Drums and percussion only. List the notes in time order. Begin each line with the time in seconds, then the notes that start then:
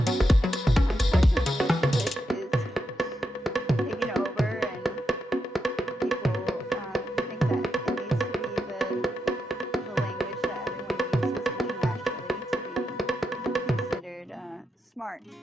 0.06 closed hi-hat, tambourine
0.20 tambourine, percussion blips
0.30 kick, cross-stick, tambourine
0.44 tambourine, percussion blips
0.53 cross-stick, closed hi-hat, tambourine
0.67 mid tom, tambourine, percussion blips
0.76 kick, cross-stick, tambourine
0.90 tambourine, percussion blips
0.99 cross-stick, closed hi-hat, tambourine
1.13 tambourine, percussion blips
1.23 kick, tambourine
1.36 cross-stick, tambourine, percussion blips
1.46 closed hi-hat, tambourine
1.60 cross-stick, tambourine, percussion blips
1.69 cross-stick, tambourine
1.83 cross-stick, tambourine, percussion blips
1.93 closed hi-hat, mid tom, tambourine
2.00 closed hi-hat
2.07 cross-stick, closed hi-hat, percussion blips
2.11 closed hi-hat
2.16 cross-stick
2.30 percussion blips
2.53 cross-stick, mid tom, percussion blips
2.76 cross-stick, percussion blips
3.00 cross-stick, percussion blips
3.23 cross-stick, percussion blips
3.46 percussion blips
3.55 cross-stick
3.69 mid tom, percussion blips
3.79 cross-stick
3.93 percussion blips
4.02 cross-stick
4.16 percussion blips
4.25 cross-stick
4.39 mid tom, percussion blips
4.62 cross-stick, percussion blips
4.86 cross-stick, percussion blips
5.09 cross-stick, percussion blips
5.32 cross-stick, percussion blips
5.55 percussion blips
5.65 cross-stick
5.79 percussion blips
5.88 cross-stick
6.02 percussion blips
6.11 cross-stick
6.25 mid tom, percussion blips
6.35 cross-stick
6.48 percussion blips
6.72 cross-stick, percussion blips
6.95 cross-stick, percussion blips
7.18 cross-stick, percussion blips
7.41 cross-stick, mid tom, percussion blips
7.65 percussion blips
7.74 cross-stick
7.88 percussion blips
7.97 cross-stick
8.11 mid tom, percussion blips
8.21 cross-stick
8.34 percussion blips
8.44 cross-stick
8.58 percussion blips
8.81 cross-stick, percussion blips
9.04 cross-stick, percussion blips
9.28 cross-stick, percussion blips
9.51 cross-stick, percussion blips
9.60 cross-stick
9.74 percussion blips
9.97 cross-stick, mid tom, percussion blips
10.21 cross-stick, percussion blips
10.44 cross-stick, percussion blips
10.67 cross-stick, percussion blips
10.90 percussion blips
10.99 cross-stick
11.13 mid tom, percussion blips
11.23 cross-stick
11.37 percussion blips
11.46 cross-stick
11.60 percussion blips
11.70 cross-stick
11.83 mid tom, percussion blips
12.06 cross-stick, percussion blips
12.30 cross-stick, percussion blips
12.53 cross-stick, percussion blips
12.76 cross-stick, percussion blips
13.00 percussion blips
13.09 cross-stick
13.23 percussion blips
13.32 cross-stick
13.46 percussion blips
13.55 cross-stick
13.69 mid tom, percussion blips
13.79 cross-stick
13.93 percussion blips